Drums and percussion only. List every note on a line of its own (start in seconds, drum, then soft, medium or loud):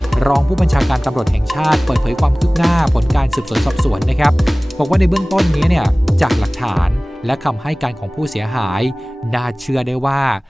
0.04 cross-stick medium
0.04 closed hi-hat medium
0.13 closed hi-hat loud
0.13 high woodblock medium
0.35 kick loud
0.35 closed hi-hat medium
0.58 closed hi-hat loud
0.73 cross-stick medium
0.73 closed hi-hat medium
0.81 kick loud
0.81 snare loud
0.96 closed hi-hat medium
1.04 closed hi-hat loud
1.19 closed hi-hat soft
1.27 kick loud
1.27 closed hi-hat medium
1.50 closed hi-hat loud
1.50 high woodblock medium
1.65 closed hi-hat medium
1.73 kick loud
1.73 snare loud
1.87 cross-stick medium
1.87 closed hi-hat soft
1.96 closed hi-hat loud
1.96 high woodblock medium
2.18 kick loud
2.18 closed hi-hat medium
2.41 closed hi-hat loud
2.56 cross-stick medium
2.56 closed hi-hat medium
2.64 kick loud
2.64 snare loud
2.79 closed hi-hat medium
2.87 closed hi-hat loud
3.02 closed hi-hat soft
3.10 kick loud
3.10 closed hi-hat medium
3.33 closed hi-hat loud
3.33 high woodblock medium
3.48 closed hi-hat medium
3.56 kick loud
3.56 snare loud
3.70 cross-stick medium
3.70 closed hi-hat medium
3.79 closed hi-hat loud
3.79 high woodblock medium
4.02 kick loud
4.02 closed hi-hat medium
4.25 closed hi-hat loud
4.39 cross-stick medium
4.39 closed hi-hat medium
4.48 kick loud
4.48 snare loud
4.62 closed hi-hat medium
4.70 closed hi-hat loud
4.85 closed hi-hat soft
4.93 kick loud
4.93 closed hi-hat medium
5.16 closed hi-hat loud
5.16 high woodblock medium
5.31 closed hi-hat medium
5.39 kick loud
5.39 snare loud
5.54 cross-stick medium
5.54 closed hi-hat soft
5.62 closed hi-hat loud
5.62 high woodblock medium
5.85 kick loud
5.85 closed hi-hat medium
6.08 closed hi-hat loud
6.22 cross-stick medium
6.22 closed hi-hat medium
6.31 kick loud
6.31 snare loud
6.45 closed hi-hat medium
6.54 closed hi-hat loud
6.68 closed hi-hat soft
6.77 kick loud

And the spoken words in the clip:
รองผู้บัญชาการตำรวจแห่งชาติ เปิดเผยความคืบหน้าผลการสืบสวนสอบสวนนะครับบอกว่าในเบื้องต้นนี้เนี่ยจากหลักฐานและคำให้การของผู้เสียหายน่าเชื่อได้ว่า